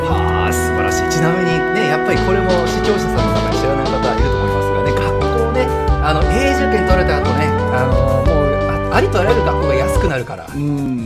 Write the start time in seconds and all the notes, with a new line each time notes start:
Already playing: C#3 C#4 E4 B4 E5
0.10 E2 E3 G3 F#4 F#5 B5
0.45 B3
0.79 E4
1.12 B1 B3
1.47 E4
1.81 B3
2.14 A1 A3 A4 D5 D6, snare
2.49 A3, snare
2.66 snare
2.84 A3, snare
3.15 A1 A3 E4 C#5 E5 C#6, snare
3.35 snare
3.51 E4 G4, snare
3.85 A3 A4, snare
4.02 snare
4.18 G1 G3 D4 B4 G5, kick, crash
4.52 D4, closed hi-hat
4.86 G1 G3, cross-stick, closed hi-hat
5.20 D2 D4 G4, cross-stick, closed hi-hat
5.54 A4, closed hi-hat
5.88 C#2 G4, kick, closed hi-hat
6.22 D2 D3 F#4 A4 F#5, kick, closed hi-hat
6.56 A3, closed hi-hat
6.89 D2 D4, kick, cross-stick, closed hi-hat
7.23 F#2 A3 A4, cross-stick, closed hi-hat
7.58 B4, closed hi-hat
7.92 F#1 C#5, kick, closed hi-hat
8.25 G1 G3 D4 B4 D5 G5, kick, closed hi-hat
8.60 D4, closed hi-hat
8.93 G1 G4, cross-stick, closed hi-hat
9.27 D2 D4 B4, cross-stick, closed hi-hat
9.62 C#5, closed hi-hat
9.96 G1 B4, kick, closed hi-hat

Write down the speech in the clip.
はあ素晴らしい。ちなみにねやっぱりこれも視聴者さんの中に知らない方いると思いますがね学校ねあの永住権取れた後ねあのもうありとあらゆる学校が安くなるから。